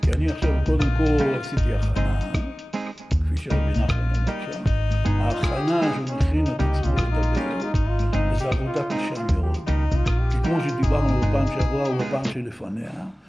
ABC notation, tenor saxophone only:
X:1
M:4/4
L:1/16
Q:"Swing 16ths" 1/4=78
K:Ebmix
V:1 name="Tenor saxophone"
z E E2 F4 E2 E4 z2 | z2 E2 F2 E2 E4 A3 z | z E E2 F4 E2 E4 z2 | z2 E2 F2 G2 A4 A3 z |]